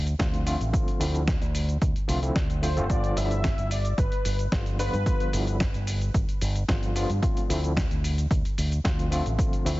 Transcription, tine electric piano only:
0.19 D3 F3 A3 C4 F4
0.46 D3 F3 A3 C4 F4
0.72 D3 F3 A3 C4 F4
0.99 D3 F3 A3 C4 E4
2.08 D3 F3 A3 C4 F4
2.22 D3 F3 A3 C4 E4
2.62 D3 F3 A3 C4 F4
2.76 D3 F3 A3 C4 F4
2.89 F3 G3
3.16 D3 F3 G3 B3 E4
4.52 D3 F3 G3 B3 F4
4.79 D3 F3 G3 B3 F4
5.06 D3 F3 G3 B3 F4
5.33 D3 F3 G3 B3 E4
6.69 D3 F3 G3 B3 F4
6.95 D3 F3 G3 B3 F4
7.22 D3 F3 A3 C4 F4
7.49 D3 F3 A3 C4 E4
8.84 D3 F3 A3 C4 F4
9.11 D3 F3 A3 C4 F4
9.38 D3 F3 A3 C4 F4
9.65 D3 F3 A3 C4 E4

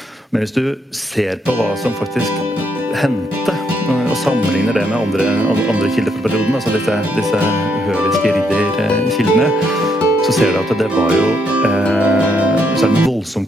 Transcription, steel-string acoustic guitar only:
1.45 G3 D4 G4 B4
1.82 G3 D4 G4 B4
2.19 G3 D4 G4 B4
2.38 D4 G4 B4
2.56 G3 D4 G4
2.60 B4
2.75 D4 G4 B4
3.31 G3 D4 G4 B4
3.69 G3 D4 G4 B4
4.06 G3 D4 G4 B4
4.25 D4 G4 B4
4.43 G3 C4 E4 C5
4.80 G3 C4 E4
4.84 C5
5.18 G3 C4 E4 C5
5.37 C4 E4 C5
5.54 G3 C4 E4 C5
5.73 C4 E4 C5
6.28 G3 C4 E4 C5
6.66 G3 C4 E4 C5
7.03 G3 D4 G4 B4
7.22 D4 G4 B4
7.40 G3 D4 G4 B4
7.95 D4 G4 B4
8.13 G3 D4 G4 B4
8.50 G3 D4 G4 B4
8.69 D4 G4 B4
9.06 D4 G4 B4
9.25 G3 D4 G4 B4
9.44 D4 G4 B4
9.62 G3 D4 G4 B4
9.79 D4 G4 B4
10.18 D4 G4 B4
10.36 G3 C4 E4 C5
10.91 C4 E4 C5
11.09 G3 C4 E4 C5
11.46 G3 C4 E4 C5
12.01 C4 E4 C5
12.19 G3 C4 E4 C5
12.38 C4 E4 C5
12.57 G3 C4 E4 C5
12.75 C4 E4 C5
12.94 A2 E3 G3 C4 E4 A4

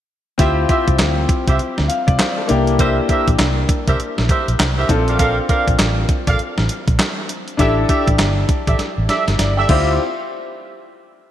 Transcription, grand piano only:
0.38 C4 E4 F4 G4
1.88 F5
2.07 D5
2.18 C5
2.38 A4
2.48 A#3 D4 E4 G4
4.88 C4 D4 F4 A4
7.57 D4 E4 G4 A4
9.39 D5
9.57 G5
9.69 C4 E4 F4 G4

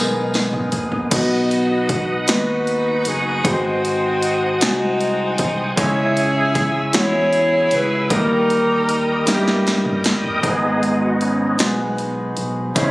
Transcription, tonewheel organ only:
Already playing: D#3 G#3 B3 G#4
1.12 B4 D#5 F#5 D#6
3.45 C5 G#5
5.77 C#5 E5 E6
8.09 A#4 D#5 G5 D#6
10.42 G#3 B3 D#4 G#4
11.01 F#4
11.22 C#4
11.61 B3
12.77 G#3 C#4 E4

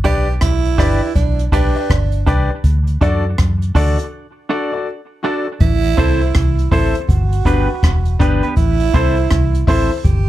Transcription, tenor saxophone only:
0.05 G4
0.42 E4
1.15 D4
1.53 D4
5.61 E4
7.09 F#4
8.57 E4
10.04 G4

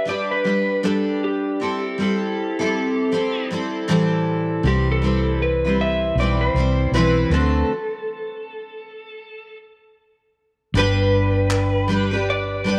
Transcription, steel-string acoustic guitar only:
0.05 G3 D4 G4 B4
0.44 G3 D4 G4 B4
0.83 G3 D4 G4 B4
1.60 G3 C4 E4 A4
1.98 G3 C4 E4 A4
2.59 G3 C4 E4 A4
3.12 G3 C4 E4 A4
3.51 G3 C4 E4 A4
3.88 A2 E3 G3 C4 E4 A4
4.63 G3 C4 E4 B4
5.02 G3 C4 E4 B4
5.64 G3 C4 E4 B4
6.18 G3 C4 E4 B4
6.56 G3 C4 E4
6.94 E3 G3 C4 E4 B4
7.31 D3 A3 C4 F#4 A4
10.75 G3 D4 G4 B4
11.88 G3 D4 G4 B4
12.11 D4 G4 B4
12.64 G3 D4 G4 B4

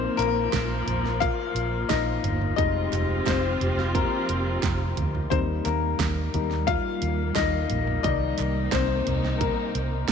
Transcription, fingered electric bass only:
0.19 A#1
0.53 A#1
0.87 A#1
1.55 A#1
1.90 A#1
2.24 G1
2.58 F1
2.93 F1
3.27 F1
3.61 F1
4.29 F1
4.63 F1
4.98 D2
5.32 D#2
5.66 D#2
5.99 D#2
6.34 D#2
7.02 D#2
7.36 D#2
7.71 A#1
8.04 C2
8.40 C2
8.73 C2
9.07 C2
9.75 C2

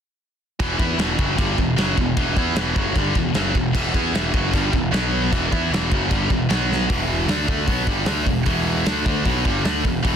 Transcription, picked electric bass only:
0.60 E1
0.79 E2
0.99 E1
1.19 F#1
1.38 G1
1.58 E1
1.78 F#1
1.97 E1
2.17 E1
2.36 E2
2.56 E1
2.76 F#1
2.96 G1
3.15 E1
3.34 F#1
3.55 E1
3.74 E1
3.94 E2
4.14 E1
4.34 F#1
4.53 G1
4.73 E1
4.93 B1
5.32 E1
5.52 E2
5.71 E1
5.91 F#1
6.11 G1
6.30 E1
6.49 B1
6.90 E1
7.28 D2
7.48 D2
7.67 B1
7.87 G1
8.05 D2
8.26 E1
8.46 E1
8.86 D2
9.06 D2
9.26 B1
9.45 G1
9.65 D2
9.85 E1
10.04 E1

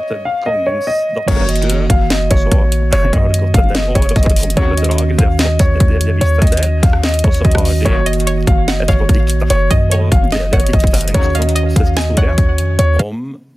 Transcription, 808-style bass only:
1.28 F#1
1.90 F#1
2.31 F#1
2.52 A#1
2.93 F#1
3.13 F#2
3.54 F#1
3.95 F#1
4.16 F#1
4.57 D#2
5.18 D#2
5.60 D#2
5.80 D#2
6.01 F2
6.21 D#2
6.42 D#2
6.83 D#2
7.24 D#2
7.45 D#2
7.86 F#1
8.47 F#1
8.88 F#1
9.09 A#1
9.50 F#1
9.71 F#2
10.12 F#1
10.53 F#1
10.73 F#1
11.14 D#2
11.76 D#2
12.17 D#2
12.38 D#2
12.58 F2
12.79 D#2
12.99 D#2

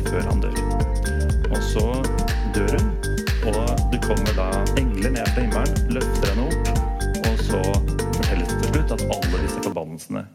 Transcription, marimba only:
0.06 G4
0.20 A#4
0.45 D4
0.55 A#4
0.69 F5
0.80 C5
1.05 G4
1.19 D5
1.29 G4
1.54 G4
1.69 A#4
1.94 D4
2.04 A#4
2.19 F5
2.54 G4
2.68 D5
2.78 G4
3.03 G4
3.18 A#4
3.42 D4
3.53 A#4
3.67 F5
3.78 G5
4.02 G4
4.17 D5
4.52 G4
4.66 A#4
4.91 D4
5.02 A#4
5.16 F5
5.51 G4
5.66 D5
5.76 G4
6.01 G4
6.15 A#4
6.40 D4
6.50 A#4
6.65 F5
6.75 G5
7.00 G4
7.14 D5
7.49 G4
7.63 A#4
7.88 D4
7.99 A#4
8.13 F5
8.24 G5
8.49 G4
8.63 D5
8.74 G4
8.98 C5
9.13 F5
9.24 A#4
9.38 G4
9.48 D4
9.63 D4

